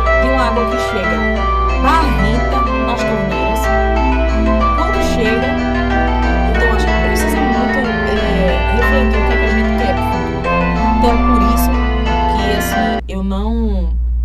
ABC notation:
X:1
M:4/4
L:1/16
Q:1/4=92
K:C
V:1 name="Violin section"
e4 g4 g8 | e8 e4 g4 | g4 g4 a4 b4 | g8 g8 |
a4 a4 b4 b4 |]
V:2 name="Mandolin"
e c2 d e f e2 d2 c2 B e2 d | c2 B2 A2 G2 A B2 c d e E2 | G E2 F G A G2 ^F2 E2 ^D G2 F | F2 E2 D2 C2 D E2 F G A z2 |
c B A2 d3 c B2 A2 G F G2 |]
V:3 name="Violin section"
G8 F4 D4- | D4 E12 | G4 E4 ^F8 | G8 G4 E4 |
F8 F4 D4 |]
V:4 name="Harpsichord"
z2 E4 E2 z2 [FG]4 [FG]2 | z2 [EG]4 [EG]2 z2 [EG]4 [EG]2 | z2 [B,G]4 [B,G]2 z2 [A,B,^F]4 [A,B,F]2 | z2 [B,G]4 [B,G]2 z2 [B,G]4 [B,G]2 |
z2 [CF]4 [CF]2 z2 [B,DF]4 [B,DF]2 |]
V:5 name="Harpsichord" clef=bass
C,2 A,,2 G,,2 A,,2 B,,2 C,2 D,2 B,,2 | C,2 D,2 C,2 A,,2 C,2 A,,2 G,,2 F,,2 | E,,2 G,,2 B,,2 F,,2 ^D,,2 E,,2 ^F,,2 D,,2 | E,,2 F,,2 G,,2 A,,2 B,,2 A,,2 G,,2 E,,2 |
F,,2 D,,2 C,,2 E,,2 D,,2 E,,2 F,,2 D,,2 |]
V:6 name="Viola section"
G,8 G,4 B,4 | A,4 G,4 C4 B,4- | B,8 A,8- | A,4 G,4 G,4 B,4- |
B,16 |]
V:7 name="Cello section" clef=bass
C,2 A,,2 G,,2 A,,2 B,,2 C,2 D,2 B,,2 | C,2 D,2 C,2 A,,2 C,2 A,,2 G,,2 F,,2 | E,,2 G,,2 B,,2 F,,2 ^D,,2 E,,2 ^F,,2 D,,2 | E,,2 F,,2 G,,2 A,,2 B,,2 A,,2 G,,2 E,,2 |
F,,2 D,,2 C,,2 E,,2 D,,2 E,,2 F,,2 D,,2 |]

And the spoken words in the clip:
de uma água que chega barrenta nas torneiras. Quando chega. Então a gente precisa muito é, refletir o que é que a gente quer para o futuro. Então é por isso que assim eu não